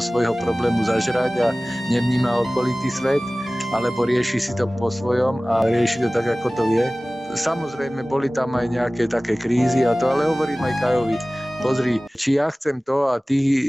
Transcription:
Already playing: A#2 F3 A#3 D4 F5
0.15 A#3
0.39 F2 G5
0.65 G3
0.90 C4
1.16 G3
1.42 C3 A#5
1.67 G3
1.94 C3
2.20 G3
2.44 C3 C6
2.70 G3
2.95 C4 D6
3.22 G3
3.46 C3 C6
3.72 G3
3.98 C3
4.23 G3
4.48 G2
4.75 A#3
5.00 D4
5.26 A#3
5.52 D3 F5
5.77 A#3
6.02 D3 G5
6.26 A#3
6.52 D3 A5
6.77 A#3 G5
7.02 D4 G5
7.29 A#3
7.53 D3
7.78 A#3
8.03 D3
8.29 A#3
8.54 A#1 A#2
9.57 F3 A#3 D4 F5
10.11 G5
10.59 G#1 G#2 G#5
10.86 F5
11.12 D#5
11.60 G#3 C4 D#4

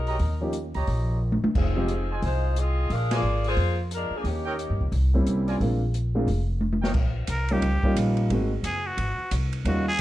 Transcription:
Already playing: B1 G#3 D#4 F#4 A#4
0.07 G4 C#5 D#5 A#5, open hi-hat
0.19 D#2, kick, open hi-hat
0.41 F3 A#3 C#4 D#4 G4
0.53 closed hi-hat
0.74 C#2 G4 C#5 D#5 A#5, open hi-hat
0.87 A#1, kick, open hi-hat
1.32 high tom
1.43 muted upright bass stroke, high tom
1.55 F1 F3 C4 D#4 G#4, kick, crash
1.76 F3 G#3 C4 D#4 G4
1.88 closed hi-hat
2.10 F4 C5 D#5 G#5
2.22 C2 G#3 D#4 F4 C5, kick, open hi-hat
2.56 C4 F4 G#4 D#5, closed hi-hat
2.90 A#1 D4 G#4 A#4 F5, kick, open hi-hat
3.10 A#3 F4 A#4 D5 G#5, snare, ride
3.14 F4 G#4
3.22 G#1
3.44 A#3 F4 G#4 C5, open hi-hat
3.57 F2, kick, open hi-hat
3.91 G#3 D4 F4 A#4, closed hi-hat
4.10 muted upright bass stroke
4.16 F3 A#3 D4 G#4
4.24 D#2 C#4 G4, kick, open hi-hat
4.28 D#3 A#3
4.45 D#4 A#4 C#5 G5
4.59 closed hi-hat
4.70 G2
4.81 C#2
4.92 C2, kick, open hi-hat
5.14 G3 A#3 C4 C#4 E4
5.26 C2, closed hi-hat
5.47 F4 A#4 D5 G#5, open hi-hat
5.60 A#1 G#3 A#3 C4 D4 F4, kick, open hi-hat
5.94 closed hi-hat
6.15 G#3 A#3 C4 D4 F4
6.27 F1, kick, open hi-hat
6.61 high tom
6.73 high tom
6.82 D#4 A#4 C#5 G5, snare
6.94 A#1, kick, crash
7.27 C2 A#4, kick, hi-hat pedal, ride
7.49 G3 A#3 C#4 D#4 F4 G4, ride
7.62 C#2, kick, ride
7.83 G3 A#3 C#4 D#4 F4, muted upright bass stroke, kick
7.96 A#1, hi-hat pedal, ride
8.17 ride
8.30 G#1 G#3 A#3 C4 D#4 F#4, kick, ride
8.63 F#1 G#4, kick, hi-hat pedal, ride
8.87 F#4
8.97 G#1, kick, ride
9.18 muted upright bass stroke
9.31 C2, kick, hi-hat pedal, ride
9.53 ride
9.65 D#2 G3 A#3 C#4 D#4 F4 F#4, kick, ride
9.88 G#4

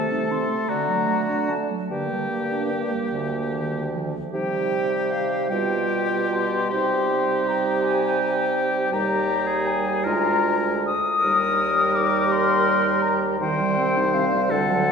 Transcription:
Already playing: C3 A3 C4 A4 A5
0.12 D#4
0.31 C4 C6
0.49 A3
0.68 D3 F#4 A#5
0.89 F#3
1.08 A3
1.29 D4
1.49 A3 A5
1.70 F#3
1.89 G2 D3 A#3 G4 G5
2.11 G3
2.30 A#3
2.52 D4
2.72 A#3
2.92 G3
3.12 D2 D3
3.52 D#3
3.95 F3
4.33 C3 G3 D#4 G4 G5
5.11 F5
5.50 B2 G3 F4 G4 G5
6.33 C6
6.69 C3 G3 D#4 G4
7.48 A#5
7.83 G#5
8.58 G5
8.92 D#2 G3 D#4 G4 A#5
9.47 G#4
9.67 G#5
10.05 D2 G#3 F4 A#4 A#5
10.86 D#6
11.19 G3 D#4 A#4
11.23 D#2
11.95 D6
12.32 C6
13.02 A#5
13.40 C2 D#3 G3 C5 G5
13.61 G3
13.78 C4
13.97 D#4
14.14 C4 F5
14.34 G3
14.50 D2 D3 A4 F#5
14.72 F#3

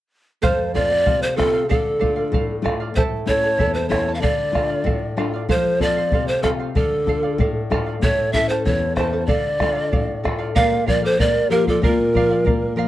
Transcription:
0.42 F2 A4 C5 F5, bombo low
0.74 A3 C4 F4 A4 C5 D5 F5, bombo low
0.90 C5 F5
1.05 C3 A4 C5 F5, bombo low
1.23 C5
1.36 A3 C4 F4 A4 C5 F5, bombo rim, bombo low
1.53 C5 F5
1.69 D3 A4 D5 F5, bombo low
1.99 A3 D4 F4 A4 D5 F5, bombo low
2.16 D5 F5
2.32 A2 A4 D5 F5, bombo low
2.62 A3 D4 F4 A4 D5 F5, bombo rim, bombo low
2.80 D5 F5
2.94 A2 E4 A4 C5 E5 A5, bombo low
3.26 A3 C#4 E4 C#5 E5, bombo low
3.30 A4 A5
3.44 E4 A4 A5
3.58 E2 E4 A4 E5 A5, bombo low
3.74 C5
3.89 A3 C#4 E4 A4 C#5 E5 A5, bombo rim, bombo low
4.08 E4 A4 A5
4.15 F5
4.20 D3 A4 D5 F5, bombo low
4.52 A3 D4 F4 A4 D5 F5, bombo rim, bombo low
4.69 D5 F5
4.84 A2 A4 D5 F5, bombo low
5.17 A3 D4 F4 A4 D5 F5, bombo rim
5.33 D5 F5
5.49 F3 A4 C5 F5, bombo low
5.80 C4 F4 A4 C5 D5 F5, bombo low
5.96 C5 F5
6.12 C3 A4 C5 F5, bombo low
6.28 C5
6.43 C4 F4 A4 C5 F5, bombo rim, bombo low
6.59 C5 F5
6.75 D3 A4 D5 F5, bombo low
7.06 D4 F4 A4 D5 F5, bombo low
7.23 D5 F5
7.38 A2 A4 D5 F5, bombo low
7.70 D4 F4 A4 D5 F5, bombo rim, bombo low
7.86 D5 F5
8.01 A2 E4 A4 C#5 E5 A5, bombo low
8.33 C#4 E4 A4 E5 A5, bombo low
8.49 E4 A4 C5 A5
8.65 E2 E4 A4 C#5 E5 A5, bombo low
8.96 C#4 E4 A4 C5 E5 A5, bombo rim, bombo low
9.13 E4 A4 A5
9.27 D3 A4 D5 F5, bombo low
9.60 D4 F4 A4 D5 F5, bombo rim, bombo low
9.75 D5 F5
9.92 A2 A4 D5 F5, bombo low
10.23 D4 F4 A4 D5 F5, bombo rim, bombo low
10.39 D5 F5
10.55 A#2 A#4 D5 F5, bombo low
10.86 F3 A#4 D5 F5, bombo low
11.03 A4 C5 D5 F5
11.19 A#3 A#4 D5 F5, bombo low
11.50 F3 G4 A#4 D5 F5
11.67 F4 A4 D5 F5, bombo low
11.82 A#2 F4 A#4 D5 F5, bombo low
12.14 F3 A#4 D5 F5, bombo low
12.30 D5 F5
12.45 A#3 A#4 D5 F5, bombo low
12.76 F3 A#4 D5 F5

